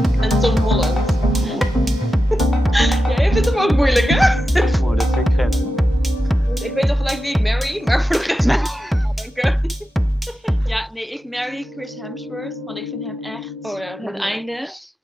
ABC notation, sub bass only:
X:1
M:4/4
L:1/16
Q:1/4=115
K:Cm
V:1 name="Sub bass" clef=bass
B,,2 B,,,3 B,,,3 B,,,3 z B,,,3 B,, | z2 C,,3 C,,3 C,,3 z C,,3 G,,,- | G,,,2 C,,3 C,,3 C,,3 z C,,3 G,,, | z16 |
z16 | z16 | z16 |]